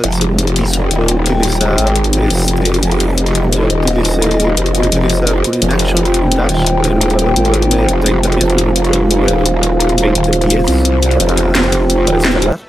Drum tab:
HH |xxx-xxx-x-x-x-x-|xxx-xxxxx-x-x-xx|xxx-xxx-x-x-x-x-|xxx-xxxxx-x-x-xx|
SD |----------------|----------------|----------------|----------------|

HH |xxx-xxx-x-x-x-x-|xxx-xxxxx-x-x-xx|xxx-xxx-x-x-x-x-|xxx-xxxxx-x-x-xx|
SD |----------------|----------------|----------------|----------------|

HH |xxx-xxx-x-x-x-x-|
SD |----o-------o---|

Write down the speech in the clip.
del segundo piso. Puedo utilizar este. Ya utilicé. Puedo utilizar con inaction dash. En lugar de moverme 30 pies, pues me puedo mover 20 pies para, para escalar.